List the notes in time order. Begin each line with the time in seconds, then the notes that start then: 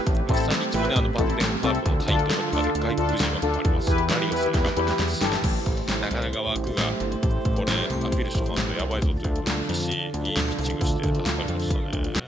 Already playing: A3 C4 G4
0.07 A1, kick, closed hi-hat
0.29 A1 C4 E4 A4, kick, closed hi-hat
0.40 closed hi-hat
0.51 snare, closed hi-hat
0.74 A1 C4 E4 B4, open hi-hat
0.85 closed hi-hat
0.96 A1, kick, closed hi-hat
1.18 A1 C4 E4 A4, kick, closed hi-hat
1.30 closed hi-hat
1.41 A1, snare, closed hi-hat
1.63 C2 C4 E4 A4, closed hi-hat
1.75 closed hi-hat
1.86 D2 D3 D4 F4 A4, kick, closed hi-hat
2.08 D2 D4 F4 A4, kick, closed hi-hat
2.19 closed hi-hat
2.30 snare, closed hi-hat
2.53 D2 D4 F4 A4, open hi-hat
2.64 closed hi-hat
2.75 D2, closed hi-hat
2.98 D2 D4 F4 A4, closed hi-hat
3.09 closed hi-hat
3.20 D2, snare, closed hi-hat
3.42 D2 D4 F4 A4, closed hi-hat
3.54 closed hi-hat
3.65 E2 E3 E4 G4 B4, kick, closed hi-hat
3.87 E2 E4 G4 B4, kick, closed hi-hat
3.98 closed hi-hat
4.09 snare, closed hi-hat
4.32 E2 E4 G4 B4, closed hi-hat
4.43 closed hi-hat
4.54 E2, kick, snare, closed hi-hat
4.65 snare
4.77 E2 E4 G4 B4, closed hi-hat
4.88 snare, closed hi-hat
4.99 E2, snare, closed hi-hat
5.21 G1 E4 G4 A4, snare, open hi-hat
5.33 snare, closed hi-hat
5.44 A1 A3 E4 G4 C5, kick, closed hi-hat, crash
5.66 A1, kick, closed hi-hat
5.77 closed hi-hat
5.88 A1, snare, closed hi-hat
6.11 C2, closed hi-hat
6.22 closed hi-hat
6.33 closed hi-hat
6.56 A1, closed hi-hat
6.67 closed hi-hat
6.78 A1, snare, closed hi-hat
7.00 G1, closed hi-hat
7.12 closed hi-hat
7.23 A1, kick, closed hi-hat
7.45 A1, kick, closed hi-hat
7.56 closed hi-hat
7.68 A1, snare, closed hi-hat
7.90 C2, closed hi-hat
8.01 closed hi-hat
8.12 kick, closed hi-hat
8.35 A1, kick, closed hi-hat
8.46 closed hi-hat
8.57 A1, snare, closed hi-hat
8.79 C2, closed hi-hat
8.91 closed hi-hat
9.02 D2 D3 D4 F4 A4, kick, closed hi-hat
9.24 D2, kick, closed hi-hat
9.36 closed hi-hat
9.47 D2, snare, closed hi-hat
9.69 F2, closed hi-hat
9.80 closed hi-hat
9.91 closed hi-hat
10.14 D2, closed hi-hat
10.25 closed hi-hat
10.36 D2, snare, closed hi-hat
10.59 C2, closed hi-hat
10.70 closed hi-hat
10.81 D2, kick, closed hi-hat
11.03 D2, kick, closed hi-hat
11.15 closed hi-hat
11.26 D2, snare, closed hi-hat
11.48 F2, closed hi-hat
11.60 closed hi-hat
11.70 kick, closed hi-hat
11.93 D2, kick, closed hi-hat
12.04 closed hi-hat
12.15 D2, snare, closed hi-hat